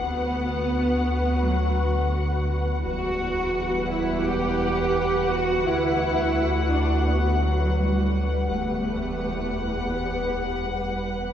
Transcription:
Already playing: viola section B4, violin section F#5
0.03 double bass section D2, sub bass D2, cello section B3, viola section F#4
1.44 cello section F#3
2.84 sub bass E1, double bass section E2, viola section G3 B4, cello section F#4, violin section F#5
3.90 cello section E4
4.25 cello section G4
5.31 cello section F#4
5.66 double bass section D2, sub bass D2, cello section E4, viola section F#4
6.73 cello section D4
7.09 cello section B3
7.44 cello section F#3
7.80 cello section G3
8.49 sub bass E1, double bass section E2, cello section A3, viola section G4 B4, violin section F#5
9.92 cello section B3
10.65 cello section G3

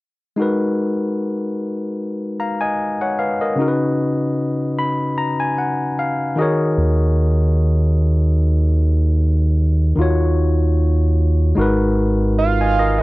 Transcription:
0.36 tine electric piano G#3 D#4 F#4
0.41 tine electric piano A#4 B4
2.40 tine electric piano F5 A#5
2.61 tine electric piano D#5 G#5
3.01 tine electric piano C#5 F#5
3.19 tine electric piano B4 F5
3.41 tine electric piano A#4 D#5
3.56 tine electric piano C#3 C#4 D#4
3.60 tine electric piano F#4 A#4
3.68 tine electric piano B4
4.79 tine electric piano B5
5.18 tine electric piano A#5
5.40 tine electric piano G#5
5.58 tine electric piano F#5
5.99 tine electric piano F5
6.36 tine electric piano D#3 D#4 F#4 G#4 D#5
6.41 tine electric piano A#4 C#5
6.78 analog synth bass D#2
9.96 analog synth bass D#2, tine electric piano D#3 D#4 F4
10.00 tine electric piano F#4 C#5
11.55 analog synth bass G#1, tine electric piano G#3 D#4 F#4
11.59 tine electric piano A#4 B4
12.38 analog synth lead F5
12.61 tine electric piano D#5 G#5
12.79 tine electric piano A#4 D#5
12.99 analog synth lead D#5

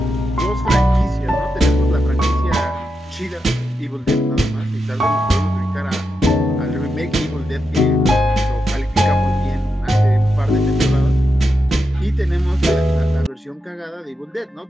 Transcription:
Already playing: upright bass A#1, grand piano C3 G3 G#3 A#3 G4 A#4 C5 D#5 G5 A#5
0.38 grand piano C6, snare
0.65 upright bass B1, grand piano A5 B5
0.70 brush sweep, snare
0.74 grand piano D5 F#5
1.00 upright bass A1
1.29 upright bass F#1, grand piano A5
1.33 grand piano C#5 D5
1.60 upright bass C#2, grand piano B2 A3 B3 D4, snare, hi-hat pedal
2.19 grand piano C#6, snare
2.51 upright bass E2, grand piano B5, brush sweep, snare
2.56 grand piano D5 G#5
3.45 upright bass B2, snare, hi-hat pedal
4.07 grand piano C#3 G#3 B3 E4, muted upright bass stroke, snare
4.38 upright bass A2, brush sweep, snare
5.00 grand piano E5 G#5 C#6
5.30 upright bass F#2, snare, hi-hat pedal
5.91 snare
6.22 upright bass E2, grand piano C#3 D#3 G#3 B3, brush sweep, snare
6.27 grand piano C#5 D#5 A5
7.13 upright bass D#2, snare, hi-hat pedal
7.74 grand piano C3 D#3 G#3 F#4, snare
8.05 upright bass G#1, grand piano G#5, brush sweep, snare
8.10 grand piano C5 D#5
8.36 snare
8.67 snare
8.96 upright bass F#1, grand piano G#5, snare, hi-hat pedal
9.01 grand piano C5 D#5
9.88 upright bass G#1, grand piano F#5, brush sweep, snare
9.92 grand piano C5 D#5
10.48 grand piano D#3 G#3 C4 F#4
10.79 upright bass C2, snare, hi-hat pedal
11.40 snare
11.71 upright bass C#2, brush sweep, snare
12.63 upright bass D#2, grand piano E5, snare, hi-hat pedal
12.68 grand piano G#4 B4

